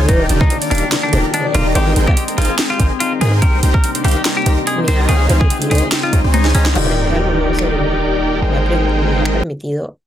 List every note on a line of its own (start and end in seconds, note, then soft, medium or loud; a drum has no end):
0.00 0.15 D#4 medium
0.00 1.98 F4 medium
0.00 0.26 G#4 medium
0.00 0.15 C#5 loud
0.00 0.15 D#5 medium
0.09 0.28 D#1 loud
0.09 1.74 D#3 medium
0.09 1.74 A#3 medium
0.09 1.74 D4 medium
0.09 0.29 D4 loud
0.09 0.27 D#4 medium
0.09 0.25 D#4 loud
0.09 1.74 F4 medium
0.09 0.27 G4 medium
0.09 0.27 A#4 medium
0.09 0.27 D5 medium
0.09 0.27 G5 loud
0.09 3.39 G5 medium
0.09 kick loud
0.09 closed hi-hat medium
0.20 1.03 G4 medium
0.29 0.40 D#1 medium
0.29 0.50 D4 loud
0.29 0.42 D#4 medium
0.29 0.42 G4 medium
0.29 0.42 A#4 medium
0.29 0.42 D5 medium
0.29 0.42 G5 loud
0.29 closed hi-hat medium
0.41 0.56 D#4 medium
0.41 kick loud
0.50 0.71 D4 medium
0.50 closed hi-hat medium
0.62 1.40 D5 medium
0.62 closed hi-hat medium
0.71 0.82 D#1 medium
0.71 0.92 D4 medium
0.71 0.88 D4 medium
0.71 0.84 D#4 medium
0.71 0.84 G4 medium
0.71 0.84 A#4 medium
0.71 0.84 D5 medium
0.71 0.84 F5 loud
0.71 closed hi-hat soft
0.75 closed hi-hat medium
0.78 closed hi-hat medium
0.82 1.24 A#4 loud
0.92 1.12 D4 medium
0.92 snare loud
0.92 closed hi-hat medium
1.03 1.19 D4 medium
1.03 1.86 G4 medium
1.13 1.23 D#1 loud
1.13 1.40 D4 loud
1.13 1.25 D#4 medium
1.13 1.25 G4 medium
1.13 1.25 A#4 medium
1.13 1.25 D5 medium
1.13 1.25 A#5 medium
1.13 closed hi-hat medium
1.24 2.28 A#4 medium
1.34 1.45 D4 medium
1.34 1.51 D#4 medium
1.34 closed hi-hat medium
1.45 1.72 D5 medium
1.54 1.74 D#1 medium
1.54 1.72 D4 medium
1.54 1.73 D#4 medium
1.54 1.66 F4 medium
1.54 1.73 G4 medium
1.54 1.73 A#4 medium
1.54 1.73 D5 medium
1.54 1.73 A#5 medium
1.54 closed hi-hat medium
1.66 3.44 D#5 medium
1.75 1.94 G#1 loud
1.75 3.40 G#3 medium
1.75 1.96 C4 loud
1.75 3.40 C4 medium
1.75 1.94 D#4 medium
1.75 1.92 G4 loud
1.75 1.94 G#4 medium
1.75 1.94 A#4 medium
1.75 1.94 C5 medium
1.75 1.94 G5 loud
1.75 closed hi-hat medium
1.87 2.13 G4 medium
1.96 2.07 G#1 medium
1.96 2.17 C4 loud
1.96 2.09 D#4 medium
1.96 2.09 G#4 medium
1.96 2.09 A#4 medium
1.96 2.09 C5 medium
1.96 2.09 G5 loud
1.96 closed hi-hat medium
2.08 2.23 G4 medium
2.08 2.49 G#4 medium
2.08 kick loud
2.17 2.37 C4 medium
2.17 closed hi-hat medium
2.28 3.11 A#4 medium
2.28 closed hi-hat medium
2.38 2.48 G#1 loud
2.38 2.58 C4 medium
2.38 2.50 D#4 medium
2.38 2.54 F4 medium
2.38 2.50 G#4 medium
2.38 2.50 A#4 medium
2.38 2.50 C5 medium
2.38 2.50 F5 loud
2.38 closed hi-hat soft
2.42 closed hi-hat medium
2.45 closed hi-hat medium
2.49 2.76 G#4 loud
2.59 2.79 C4 medium
2.59 snare loud
2.59 closed hi-hat medium
2.70 2.86 F4 medium
2.70 2.97 G4 medium
2.79 2.90 G#1 loud
2.79 3.21 C4 loud
2.79 2.92 D#4 medium
2.79 2.92 G#4 medium
2.79 2.92 A#4 medium
2.79 2.92 C5 medium
2.79 2.92 G#5 medium
2.79 kick medium
2.79 closed hi-hat medium
2.91 3.59 G#4 medium
3.00 4.67 D#4 medium
3.00 3.12 F4 medium
3.00 closed hi-hat medium
3.12 3.74 A#4 medium
3.21 3.44 G#2 loud
3.21 3.42 C4 medium
3.21 3.40 D#4 medium
3.21 3.33 G#4 medium
3.21 3.40 G#4 medium
3.21 3.40 A#4 medium
3.21 3.40 C5 medium
3.21 3.40 G#5 medium
3.21 closed hi-hat medium
3.33 3.95 C5 medium
3.42 3.61 C2 loud
3.42 5.07 C3 medium
3.42 5.07 G3 medium
3.42 5.07 A#3 medium
3.42 3.62 C4 loud
3.42 5.07 D4 medium
3.42 6.72 D#4 medium
3.42 3.61 D#4 medium
3.42 3.61 G4 medium
3.42 3.58 A#4 loud
3.42 3.61 G5 medium
3.42 kick loud
3.42 closed hi-hat medium
3.53 4.36 G4 medium
3.63 3.73 C2 loud
3.63 3.83 C4 loud
3.63 3.75 D#4 medium
3.63 3.75 G4 medium
3.63 3.75 A#4 medium
3.63 3.75 C5 medium
3.63 3.75 G5 medium
3.63 closed hi-hat medium
3.74 3.90 A#4 medium
3.74 kick loud
3.84 4.04 C4 medium
3.84 closed hi-hat medium
3.95 4.78 C5 medium
3.95 closed hi-hat medium
4.04 4.15 C2 loud
4.04 4.25 C4 medium
4.04 4.17 D#4 medium
4.04 4.17 G4 medium
4.04 4.21 G4 medium
4.04 4.17 A#4 medium
4.04 4.17 C5 medium
4.04 4.17 F5 loud
4.04 closed hi-hat medium
4.08 closed hi-hat medium
4.11 closed hi-hat medium
4.16 4.57 A#4 loud
4.25 4.46 C4 medium
4.25 snare loud
4.25 closed hi-hat medium
4.37 5.68 G4 medium
4.37 4.52 G4 loud
4.46 4.57 C2 loud
4.46 4.88 C4 loud
4.46 4.59 D#4 medium
4.46 4.59 G4 medium
4.46 4.59 A#4 medium
4.46 4.59 C5 medium
4.46 4.59 A#5 loud
4.46 closed hi-hat medium
4.58 6.70 A#4 medium
4.67 5.20 D#4 medium
4.67 4.79 G#4 medium
4.67 closed hi-hat medium
4.78 6.40 C5 medium
4.88 5.07 C2 loud
4.88 5.08 C4 medium
4.88 5.06 D#4 medium
4.88 5.07 G4 medium
4.88 5.07 A#4 medium
4.88 5.00 C5 medium
4.88 5.07 C5 medium
4.88 5.07 A#5 medium
4.88 closed hi-hat medium
4.99 6.78 D#5 medium
5.09 5.28 C#2 loud
5.09 6.74 C#3 medium
5.09 6.74 G#3 medium
5.09 5.29 C4 loud
5.09 6.74 C4 medium
5.09 5.27 D#4 medium
5.09 6.74 F4 medium
5.09 5.25 G#4 loud
5.09 5.27 G#4 medium
5.09 5.27 C5 medium
5.09 5.27 C#5 medium
5.09 5.27 F5 loud
5.09 closed hi-hat medium
5.20 6.03 D#4 medium
5.30 5.40 C#2 loud
5.30 5.50 C4 loud
5.30 5.42 D#4 medium
5.30 5.42 G#4 medium
5.30 5.42 C5 medium
5.30 5.42 C#5 medium
5.30 5.42 F5 medium
5.30 closed hi-hat medium
5.41 5.82 F4 medium
5.41 5.57 G#4 loud
5.41 kick loud
5.50 5.71 C4 medium
5.50 closed hi-hat medium
5.62 6.45 G#4 medium
5.62 closed hi-hat medium
5.71 5.82 C#2 loud
5.71 5.92 C4 medium
5.71 5.84 D#4 medium
5.71 5.88 G#4 medium
5.71 5.84 G#4 medium
5.71 5.84 C5 medium
5.71 5.84 C#5 medium
5.71 5.84 D#5 loud
5.71 closed hi-hat soft
5.75 closed hi-hat medium
5.78 closed hi-hat medium
5.83 6.24 F4 loud
5.92 6.12 C4 medium
5.92 snare loud
5.92 closed hi-hat medium
6.03 8.74 D#4 medium
6.03 6.19 F4 medium
6.13 6.22 C#2 loud
6.13 6.40 C4 loud
6.13 6.22 D#4 loud
6.13 6.22 G#4 medium
6.13 6.22 C5 medium
6.13 6.22 C#5 medium
6.13 6.22 A#5 loud
6.13 kick medium
6.13 closed hi-hat medium
6.24 6.53 C#2 loud
6.24 6.52 D#4 loud
6.24 8.76 F4 medium
6.24 6.52 G#4 medium
6.24 6.52 C5 medium
6.24 6.52 C#5 medium
6.24 6.52 G#5 loud
6.34 6.61 C#4 medium
6.34 6.45 D#4 medium
6.34 closed hi-hat medium
6.34 high tom medium
6.45 8.72 G#4 medium
6.45 snare medium
6.55 6.74 C#2 loud
6.55 9.44 C4 medium
6.55 6.66 C#4 medium
6.55 6.67 D#4 medium
6.55 6.67 G#4 medium
6.55 6.67 C5 medium
6.55 6.67 C#5 medium
6.55 6.67 A#5 loud
6.55 closed hi-hat medium
6.66 8.64 C5 medium
6.66 snare medium
6.73 8.40 D#1 medium
6.73 8.39 D#3 medium
6.73 8.40 D#3 medium
6.73 8.40 A#3 medium
6.73 8.39 D#4 medium
6.73 8.40 D#4 medium
6.73 8.40 F4 medium
6.73 8.40 G4 medium
6.73 8.40 A#4 medium
6.73 8.40 D5 medium
6.73 8.41 D5 medium
6.73 8.40 G5 medium
6.73 crash medium
6.73 sub drop medium
7.59 finger snap medium
8.40 9.44 G#1 medium
8.40 9.44 G#3 medium
8.40 9.44 C4 medium
8.40 9.44 D#4 medium
8.40 9.44 G#4 medium
8.40 9.44 A#4 medium
8.40 9.44 C5 medium
8.40 9.44 G5 medium
8.44 9.44 C5 medium
9.25 finger snap medium